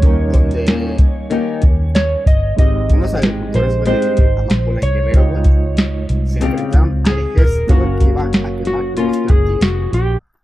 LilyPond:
<<
  \new Staff \with { instrumentName = "Electric slide guitar" } { \time 4/4 \key aes \major \tempo 4 = 94 des''2. des''8 ees''8 | ees''4 r8 c''8 c''4. des''8~ | des''4. r4. aes'8 bes'8 | ges'4. ges'8 f'8 aes'8 ges'8 g'8 | }
  \new Staff \with { instrumentName = "Reed electric piano" } { \time 4/4 \key aes \major <g des' ees' bes'>1 | <aes ees' g' ees''>1 | <aes ees' f' ees''>1 | <bes des' bes' f''>1 | }
  \new Staff \with { instrumentName = "Nylon-string guitar" } { \time 4/4 \key aes \major <ees bes des' g'>4 <ees bes des' g'>4 <ees bes des' g'>8 <bes des' g'>4. | <aes c' ees' g'>4 <aes c' ees' g'>4 <aes c' ees' g'>8 <ees' g'>4. | <f' g'>2 <des c' f' g'>8 <c' f'>4. | <ges bes des'>2 <bes des'>2 | }
  \new Staff \with { instrumentName = "Fingered electric bass" } { \clef bass \time 4/4 \key aes \major ees,4. des,8. r16 ees,4 g,,8 | aes,,4. bes,,8. r16 aes,,8 bes,,8 c,8 | des,4. c,8. r16 des,4 ees,,8 | ges,,2~ ges,,16 r16 ges,,8 f,,8 bes,,8 | }
  \new DrumStaff \with { instrumentName = "Drums" } \drummode { \time 4/4 <hh bd>8 <hh bd>16 hh16 <hh sn>8 <hh bd>8 hh8 <hh bd>8 <hh sn>8 <hh bd>8 | <hh bd>8 <hh bd>8 <hh sn>8 <hh sn>8 hh16 hh16 <hh bd>8 <hh sn>8 hh8 | <hh bd>8 <hh bd>8 <hh sn>8 hh8 hh16 hh16 <hh bd>8 <hh sn>8 <hh bd>8 | <hh bd>8 <hh bd>8 <hh sn>8 <hh sn>8 hh16 hh16 <hh bd>8 <hh sn>8 hh8 | }
>>